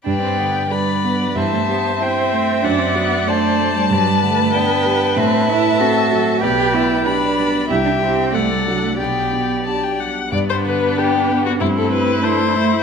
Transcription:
<<
  \new Staff \with { instrumentName = "Violin" } { \time 2/4 \key g \major \tempo 4 = 94 g''4 b''4 | a''4 g''4 | fis''4 a''4~ | a''2 |
a''2 | g''4 b''4 | g''4 fis''4 | g''4 a''16 g''16 fis''8 |
d''16 c''16 b'8 g'8. fis'16 | e'16 a'16 b'8 c''4 | }
  \new Staff \with { instrumentName = "Violin" } { \time 2/4 \key g \major d''4 d''4 | e''4 e''4~ | e''4 d''4 | d''4 g''4 |
e''2 | d''4 d''4 | e''4 d''4 | d''4. r8 |
b2 | c'4 d'8 e'8 | }
  \new Staff \with { instrumentName = "Viola" } { \time 2/4 \key g \major b'4 b'4 | c''2 | d''4 c''4 | b'2~ |
b'4 a'8 a'8 | b'4 b'4 | g'4 a'4 | g'4. r8 |
d'2 | e'2 | }
  \new Staff \with { instrumentName = "Cello" } { \time 2/4 \key g \major d'16 c'16 b8 g8. fis16 | e16 a16 b8 c'4 | d'16 c'16 b8 a8. g16 | fis16 g16 a8 b4 |
c'8 e'8 fis'4 | g'8 e'8 d'4 | e'16 d'16 c'8 a16 g16 fis16 a16 | b4 r4 |
b2 | a2 | }
  \new Staff \with { instrumentName = "Grand piano" } { \time 2/4 \key g \major g,8 d8 <d' b'>8 b8 | g,8 g8 <e' c''>8 a8 | fis,8 fis8 <d' d''>8 a8 | g,8 d8 <d' d''>8 g8 |
a,8 a8 <c' a'>8 fis8 | b,,8 b,8 <d' g'>8 g8 | c,8 <e' g'>8 c,8 <d' fis'>8 | b,,8 b,8 <d' g'>8 g8 |
g,8 d8 <d' g'>8 b8 | g,8 g8 <e' a'>8 a8 | }
>>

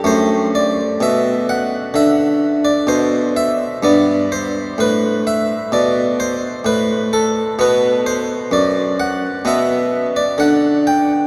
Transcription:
<<
  \new Staff \with { instrumentName = "Harpsichord" } { \time 4/4 \key g \major \tempo 4 = 64 c''8 d''8 e''8 fis''8 e''8. d''16 c''8 e''8 | d''8 c''8 b'8 e''8 d''8 c''8 b'8 a'8 | b'8 c''8 d''8 fis''8 e''8. d''16 fis''8 g''8 | }
  \new Staff \with { instrumentName = "Harpsichord" } { \clef bass \time 4/4 \key g \major << { a1 | b1 | b2 b2 | } \\ { fis,4 b,4 d4 b,4 | g,4 a,4 b,4 a,4 | b,4 fis,4 b,4 d4 | } >> }
>>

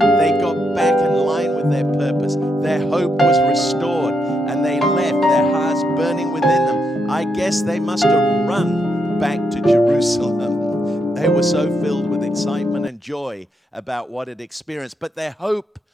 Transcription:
<<
  \new Staff \with { instrumentName = "Felt piano" } { \time 4/4 \key c \minor \tempo 4 = 75 <aes' f''>4 <b' g''>2~ <b' g''>8 r8 | <c'' f''>8 <g' ees''>4. <ees'' c'''>8 <d'' bes''>4. | <c'' aes''>2 <aes' f''>2 | <f' d''>2 <ees' c''>2 | }
  \new Staff \with { instrumentName = "Felt piano" } { \time 4/4 \key c \minor \tuplet 3/2 { g,8 b8 g8 b8 g8 b8 d8 b8 g8 b8 g8 b8 } | \tuplet 3/2 { c8 d'8 c'8 d'8 c'8 d'8 g8 d'8 c'8 d'8 c'8 d'8 } | \tuplet 3/2 { c8 ees'8 aes8 ees'8 aes8 ees'8 c8 aes8 f8 ees'8 aes8 ees'8 } | \tuplet 3/2 { bes,8 d'8 aes8 d'8 aes8 d'8 f8 d'8 aes8 d'8 aes8 d'8 } | }
>>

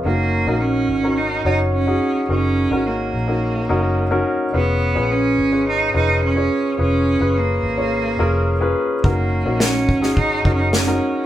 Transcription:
<<
  \new Staff \with { instrumentName = "Grand piano" } { \time 4/4 \key fis \major \tempo 4 = 107 << { <cis'' eis''>16 r2. r8. | r1 | r1 | r1 |
r1 | } \\ { <cis' dis' fis' ais'>8 r16 <cis' dis' fis' ais'>8. r16 <cis' dis' fis' ais'>8 r16 <cis' dis' fis' cis''>8 r16 <cis' dis' fis' gis'>8 r16 | <cis' dis' fis' ais'>8 r16 <cis' dis' fis' ais'>8. r16 <cis' dis' fis' ais'>8 r16 <cis' dis' fis' ais'>8 r16 <cis' dis' fis' ais'>8 r16 | <cis' eis' gis' b'>8 r16 <cis' eis' gis' b'>8. r16 <cis' eis' gis' b'>8 r16 <cis' eis' gis' b'>8 r16 <cis' eis' gis' cis''>8 r16 | <cis' eis' gis' b'>8 r16 <cis' eis' gis' b'>8. r16 <cis' eis' gis' cis''>8 r16 <cis' eis' gis' ais'>8 r16 <cis' eis' gis' b'>8 r16 |
<cis' dis' fis' ais'>8 r16 <cis' dis' fis' ais'>8. r16 <cis' dis' fis' gis'>8 r16 <cis' dis' fis' ais'>8 r16 <cis' dis' fis' ais'>8 r16 | } >> }
  \new Staff \with { instrumentName = "Cello" } { \time 4/4 \key fis \major ais4 cis'4 dis'8 dis'8 cis'4 | cis'4 ais2~ ais8 r8 | b4 cis'4 dis'8 dis'8 cis'4 | cis'4 ais2~ ais8 r8 |
ais4 cis'4 dis'8 dis'32 cis'32 dis'16 cis'4 | }
  \new Staff \with { instrumentName = "Fingered electric bass" } { \clef bass \time 4/4 \key fis \major fis,,8. ais,,8. gis,,4 fis,,4 r8 | fis,,8. gis,,8. ais,,4 fis,,4 r8 | eis,,8. ais,,8. gis,,4 eis,,4 r8 | eis,,8. fis,,8. gis,,4 eis,,4 r8 |
fis,,8. ais,,8. gis,,4 fis,,4 r8 | }
  \new DrumStaff \with { instrumentName = "Drums" } \drummode { \time 4/4 r4 r4 r4 r4 | r4 r4 r4 r4 | r4 r4 r4 r4 | r4 r4 r4 r4 |
bd4 sn8 bd16 sn16 bd8 bd8 sn4 | }
>>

